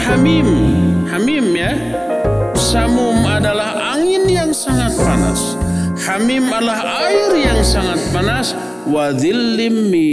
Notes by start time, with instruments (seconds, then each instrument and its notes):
0.07 upright bass A#1, grand piano A#2 F3 G#3 C#4
0.12 grand piano C5
0.71 upright bass F2
1.63 upright bass A#1
1.93 grand piano C5 F5
2.09 grand piano A#4 D#5
2.24 upright bass G#1, grand piano G#4 C#5
2.40 grand piano F4 C5
2.53 upright bass B1, grand piano B2 F#3 A#3 D#4
2.57 grand piano C#5
3.16 upright bass F#1
4.25 upright bass A#1
4.69 upright bass B1
4.97 upright bass A#1, grand piano A#2 F3 G#3 C#4
5.01 grand piano C5
5.61 upright bass F2
6.83 grand piano C5 F5
6.99 grand piano A#4 D#5
7.14 grand piano G#4 C#5
7.30 grand piano F4 C5
7.42 upright bass B1, grand piano B2 F#3 A#3 D#4
7.47 grand piano C#5
8.06 upright bass F#1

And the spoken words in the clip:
hamim. Hamim ya. Samum adalah angin yang sangat panas. Hamim adalah air yang sangat panas. Wadhillim